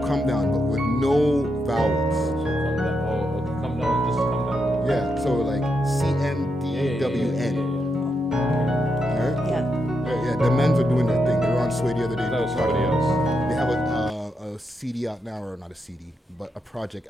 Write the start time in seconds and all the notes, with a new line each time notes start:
Already playing: C#2 B3 D#5 F5 D#6 F6 F#6
0.05 G#3
0.43 G#2
0.77 G#3 C#6 C#7
1.10 B3
1.44 G#3
1.76 D#2 A#5 A#6
2.10 F#3
2.45 A#2 G#5 G#6
2.78 F#3 F#5 F#6
3.11 A#3
3.46 F#3
3.82 B1 B4 B5
4.17 F#3 C#5 C#6
4.51 G#3 D#4 D#5 D#6
4.89 C#2 F5 F6
5.25 C#3
5.61 G#3 C#4 G#4 G#5
6.00 F#2 A#4 A#5
6.40 F#3
6.79 C#3
7.18 F#3
7.56 C#4
7.94 F#3
8.31 B1 B2 G#5
8.49 D#3
8.67 F#3 F#5
8.85 B3
9.01 D#4 E5
9.20 F#4
9.37 D#4 D#5
9.55 B3
9.72 D#4
9.88 F#4
10.06 D#4 B4
10.22 B3
10.39 B1 B2 C#5
10.57 E3
10.74 F#3
10.91 A#3
11.08 E4 D#5
11.25 F#4
11.41 A#4 E5
11.58 F#4
11.78 A#4
11.98 F#4
12.17 E4 F#5
12.38 A#3
12.57 D#1 D#2 B5
12.74 B2
12.91 D#3 A#5
13.09 F#3
13.25 B3 G#5
13.41 D#4
13.57 F#4 F#5
13.74 B4
13.90 F#4
14.06 D#4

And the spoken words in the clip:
come down, but with no vowels. Oh, so come down. Oh, okay, come down. Just come down. Yeah, so like C M D W N. Yeah, yeah, D yeah, W yeah, yeah, N. yeah, yeah. Okay, Right? Yeah. Yeah, yeah. The men's are doing their thing. They were on Sway the other day. I thought it was talking- somebody else. They have a, uh, a CD out now, or not a CD, but a project